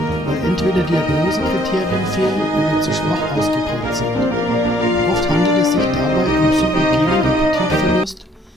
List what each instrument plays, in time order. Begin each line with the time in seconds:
Already playing: harp D#3 D#5, french horn section A#3, trumpet A#3, violin section A#4 D#5 G5, flute section A#4, viola section D#5
0.01 harp G3
0.09 tuba D#2, cello section D#2, double bass section D#2, harp D#4, viola section A#4
0.19 harp D#5
0.24 tuba D#2, cello section D#2, double bass section D#2, trombone section G3 D#4, french horn section C4, trumpet C4, harp G4, viola section A#4, flute section C5, violin section C5
0.35 harp D#5
0.41 tuba D#2, cello section D#2, double bass section D#2, french horn section A#3, trumpet A#3, flute section A#4, viola section A#4, violin section A#4, harp D#6
0.52 harp G5
0.59 tuba D#2, cello section D#2, double bass section D#2, viola section A#4
0.68 harp D#5
0.74 tuba D#2, double bass section D#2, cello section D#2, trombone section G3 D#4, harp D#4, viola section A#4
0.83 harp G3
0.90 tuba D#2, cello section D#2, double bass section D#2, harp D#3, french horn section D#4, trumpet D#4, clarinet A#4, viola section A#4, flute section D#5, violin section D#5
0.99 harp D#4
1.07 cello section D#2, tuba D#2, double bass section D#2, harp G3, viola section A#4
1.16 harp D#5
1.23 tuba D#2, cello section D#2, double bass section D#2, trombone section G3 D#4, harp G4, viola section A#4
1.31 harp D#5
1.38 tuba D#2, cello section D#2, double bass section D#2, french horn section C4, trumpet C4, viola section A#4, violin section C5, flute section C5, harp D#6
1.71 trombone section G3 D#4
1.81 harp G3
1.86 tuba G#1, double bass section G#1, cello section G#2, french horn section B3, trumpet B3, clarinet G#4, flute section B4, violin section G#5
1.90 harp G#2, viola section G#4, violin section B4
1.97 harp D#3
2.05 tuba G#1, double bass section G#1, cello section G#2, harp G#3, viola section G#4
2.14 harp D#4
2.20 tuba G#1, double bass section G#1, cello section G#2, trombone section D#3 D#4, viola section G#4, harp D#5
2.30 harp G#4
2.35 double bass section G#1, tuba G#1, cello section G#2, french horn section D#4, trumpet D#4, viola section G#4, clarinet B4, violin section D#5, flute section D#5, harp D#5
2.53 tuba G#1, double bass section G#1, cello section G#2, viola section G#4, harp D#5
2.69 tuba G#1, double bass section G#1, cello section G#2, trombone section D#3 D#4, viola section G#4
2.78 harp D#3
2.85 tuba G#1, double bass section G#1, cello section G#2, harp G#2, french horn section D#4, trumpet D#4, viola section G#4, flute section D#5, violin section D#5
2.94 harp G#3
3.02 tuba G#1, double bass section G#1, cello section G#2, harp D#3, viola section G#4
3.11 harp D#4
3.17 tuba G#1, double bass section G#1, cello section G#2, trombone section D#3 D#4, french horn section F4, trumpet F4, viola section G#4, harp D#5, violin section F5, flute section F5
3.27 harp G#4
3.34 tuba G#1, double bass section G#1, cello section G#2, french horn section D#4, trumpet D#4, viola section G#4, violin section D#5, flute section D#5, clarinet D#5, harp D#5
3.60 harp G#4
3.65 trombone section D#3 D#4, french horn section G#3, trumpet G#3, flute section G#4, violin section G#4
3.75 harp D#3
3.81 double bass section A#1, tuba A#1, cello section A#2, harp A#2, french horn section A#3, trumpet A#3, flute section A#4, violin section A#4, viola section A#4, clarinet D5
3.85 violin section D5 F5
3.91 harp A#3
3.99 tuba A#1, double bass section A#1, cello section A#2, harp F3, viola section A#4
4.08 harp D4
4.14 tuba A#1, double bass section A#1, cello section A#2, trombone section F3 D4, french horn section C4, trumpet C4, harp A#4, viola section A#4, flute section C5, violin section C5
4.24 harp F4
4.30 tuba A#1, double bass section A#1, cello section A#2, french horn section A#3, trumpet A#3, violin section A#4, viola section A#4, flute section A#4, harp D5
4.40 harp A#5
4.48 tuba A#1, double bass section A#1, cello section A#2, viola section A#4, harp D5
4.57 harp F4
4.62 double bass section A#1, tuba A#1, cello section A#2, trombone section F3 D4, harp D4, viola section A#4
4.73 harp A#3
4.79 double bass section A#1, tuba A#1, cello section A#2, harp A#2, french horn section F4, trumpet F4, viola section A#4, clarinet D5, flute section F5, violin section F5
4.90 harp F3
4.96 double bass section A#1, tuba A#1, cello section A#2, harp A#3, viola section A#4
5.06 harp D4
5.12 double bass section A#1, tuba A#1, cello section A#2, trombone section F3 D4, viola section A#4, harp A#4
5.22 harp F4
5.28 double bass section A#1, tuba A#1, cello section A#2, trumpet D4, french horn section D4, viola section A#4, violin section D5, flute section D5, harp D5
5.38 harp A#5
5.46 harp D5
5.54 harp F4
5.62 trombone section F3 D4, harp D4
5.71 harp A#3
5.77 double bass section C2, tuba C2, cello section C3, harp C3, trumpet C4, french horn section C4, viola section G4 D#5, violin section C5 D#5, flute section C5, clarinet D#5
5.86 harp G3
5.93 double bass section C2, tuba C2, cello section C3, harp C4, viola section G4
6.02 harp D#4
6.09 tuba C2, double bass section C2, cello section C3, trombone section G3 D#4, harp G4, viola section G4
6.18 harp C5
6.25 tuba C2, double bass section C2, cello section C3, french horn section D#4, trumpet D#4, viola section G4, flute section D#5, violin section D#5
6.35 harp G5
6.42 tuba C2, double bass section C2, cello section C3, viola section G4, harp D#5
6.51 harp C5
6.57 tuba C2, double bass section C2, cello section C3, trombone section G3 D#4, harp D#4, viola section G4
6.68 harp G3
6.73 tuba C2, double bass section C2, cello section C3, harp C3, trumpet D#4, french horn section D#4, viola section G4, clarinet C5, violin section D#5, flute section D#5
6.84 harp C4
6.91 tuba C2, double bass section C2, cello section C3, harp G3, viola section G4
7.05 double bass section C2, tuba C2, cello section C3, trombone section G3 D#4, french horn section F4, trumpet F4, viola section G4, harp G4, flute section F5, violin section F5
7.16 french horn section D#4, harp C5
7.21 double bass section C2, tuba C2, cello section C3, trumpet D#4, viola section G4, clarinet D#5, flute section D#5, violin section D#5, harp D#5
7.40 harp D#5
7.47 harp C5
7.52 french horn section D4, trumpet D4, trombone section D#4, violin section D5
7.56 trombone section G3, flute section D5
7.64 harp G3
7.69 tuba D#2, double bass section D#2, cello section D#3, harp D#3, trombone section G3 A#3, french horn section D#4, trumpet D#4, viola section G4 D#5, clarinet C5, flute section D#5, violin section D#5 G5
7.79 harp A#3
7.87 tuba D#2, double bass section D#2, cello section D#3, harp D#4, viola section G4
7.96 harp G4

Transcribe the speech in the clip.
weil entweder Diagnosekriterien fehlen oder zu schwach ausgeprägt sind. Oft handelt es sich dabei um psychogenen Appetitverlust,